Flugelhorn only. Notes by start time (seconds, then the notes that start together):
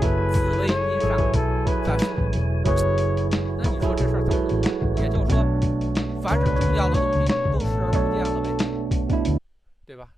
0.04 B4
0.70 C#5
1.36 A4
1.68 B4
2.67 C#5
6.29 B4
6.95 C#5
7.28 C#5
7.62 A4